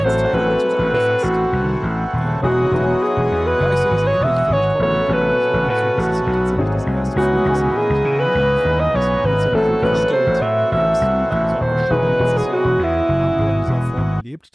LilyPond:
<<
  \new Staff \with { instrumentName = "Alto saxophone" } { \time 4/4 \key a \lydian \tempo 4 = 101 c''8 b'4 b'8 fis'4 r4 | fis'4 gis'8. b'4 cis''16 e''8 cis''8 | cis''8 b'4 b'8 fis'4 r4 | fis'4 gis'8. b'4 dis''16 cis''8 b'8 |
a'8 b'8 c''8 e''8 e''4 e''8 c''8 | b'8. gis'16 fis'8 e'2 r8 | }
  \new Staff \with { instrumentName = "Grand piano" } { \time 4/4 \key a \lydian <fis a c' e' a'>8 <fis a c' e' gis' a'>2 r4. | <fis b dis' e' gis'>8 <fis b dis' e' fis' gis'>2 r4. | <fis b cis' e' a'>8 <fis b cis' e' a'>2 r8 <fis a bis dis' gis'>4 | <e b cis' dis' gis'>8 <dis e b cis' dis' gis'>2 r4. |
<fis a c' e' a'>8 <fis a c' e' gis' a'>2 r4. | <fis b dis' e' gis'>8 <fis b e' gis' dis''>2 r4. | }
  \new Staff \with { instrumentName = "Accordion" } { \time 4/4 \key a \lydian fis'1 | fis'1 | fis'1 | dis'1 |
fis'1~ | fis'1 | }
  \new Staff \with { instrumentName = "Accordion" } { \time 4/4 \key a \lydian << { <a c'>1 | <gis dis''>1 | <a b>2. gis'4 | <e b>1 |
<a c'>1 | <gis dis''>1 | } \\ { e1 | e1 | cis2. bis,4 | cis1 |
e1~ | e1 | } >> }
  \new Staff \with { instrumentName = "Slap bass" } { \clef bass \time 4/4 \key a \lydian a,,8 a,,8 r16 a,,16 a,8 a,,8 c,8 a,,8 dis,,8 | e,,8 e,,8 r16 e,,16 e,8 fis,,8 gis,,8 e,,8 gis,,8 | a,,8 a,,8 r16 a,,16 a,8 a,,8 b,,8 gis,,8 bis,,8 | cis,8 cis,8 r16 cis,16 cis8 cis,8 dis,8 b,,8 gis,,8 |
a,,8 a,,8 r16 a,,16 a,8 a,,8 c,8 a,,8 dis,,8 | e,,8 e,,8 r16 e,,16 e,8 fis,,8 gis,,8 e,,8 gis,,8 | }
>>